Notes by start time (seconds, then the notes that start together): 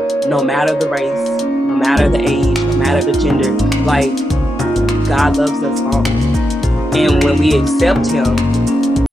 Already playing: A#3 C#4 D#4 F4 G#4 C#5
0.10 closed hi-hat
0.22 C#4 C5, closed hi-hat
0.39 closed hi-hat
0.51 D#4 C#5
0.68 closed hi-hat
0.81 F4, closed hi-hat
0.97 closed hi-hat
1.10 A#3 D#4
1.26 closed hi-hat
1.39 A#3 C#4, closed hi-hat
1.69 C#4
1.85 closed hi-hat
1.95 C#2 A#3 C#4 D#4 F4 C5, kick, closed hi-hat, shaker
2.27 low conga, shaker
2.41 G#1 A#3 C#4 D#4 F4 C5, kick, closed hi-hat, shaker
2.56 C#4 F4, finger snap, closed hi-hat, shaker
2.72 closed hi-hat
2.84 F2 A#3 C#4 D#4 F4 D#5, shaker
3.01 closed hi-hat, shaker
3.14 D#4 F4, kick, closed hi-hat, shaker
3.29 A#3 C#4 D#4 F4 C5, low conga
3.43 A#3, shaker
3.58 G#1 A#3 C#4 D#4 F4 C5, closed hi-hat, shaker
3.72 A#3 C4, finger snap, closed hi-hat, shaker
3.87 C#2 A#3 C#4 D#4 F4 C5, closed hi-hat, shaker
4.02 shaker
4.17 closed hi-hat, shaker
4.29 C#2 A#3 C#4 D#4 F4 C5, kick, closed hi-hat, shaker
4.59 D#4 F4, low conga, shaker
4.75 G#1 A#3 C#4 D#4 F4 C5, closed hi-hat, shaker
4.88 D#4 F4, finger snap, closed hi-hat, shaker
5.05 closed hi-hat
5.16 F2 A#3 C#4 D#4 F4 D#5, kick, shaker
5.34 closed hi-hat, shaker
5.47 A#3, closed hi-hat, shaker
5.62 A#3 C#4 D#4 F4 C5
5.77 shaker
5.91 G#1 A#3 C#4 D#4 F4 C5, closed hi-hat, shaker
6.05 C#4, finger snap, closed hi-hat, low conga, shaker
6.20 C#2 A#3 C#4 D#4 F4 C5, closed hi-hat, shaker
6.34 D#4, kick, shaker
6.50 closed hi-hat, shaker
6.62 A#1 A#3 C#4 D#4 F4 G#4 C5, kick, closed hi-hat, shaker
6.92 A#3 F4, low conga, shaker
7.07 F2 A#3 C#4 D#4 G#4 C5, kick, closed hi-hat, shaker
7.21 A#3 D#4, finger snap, closed hi-hat, shaker
7.37 closed hi-hat
7.49 C#2 A#3 C#4 D#4 G#4 D#5, shaker
7.67 closed hi-hat, shaker
7.80 A#3 C#4, kick, closed hi-hat, shaker
7.95 A#3 C#4 D#4 G#4 C5, low conga
8.09 A#3 D#4, shaker
8.24 F1 A#3 C#4 D#4 G#4 C5, closed hi-hat, shaker
8.38 F4, finger snap, closed hi-hat, shaker
8.53 A#1 A#3 C#4 D#4 G#4 C5, closed hi-hat, shaker
8.67 A#3 C#4, shaker
8.83 closed hi-hat, shaker
8.94 A#1 A#3 C#4 D#4 G#4 C5, kick, closed hi-hat, shaker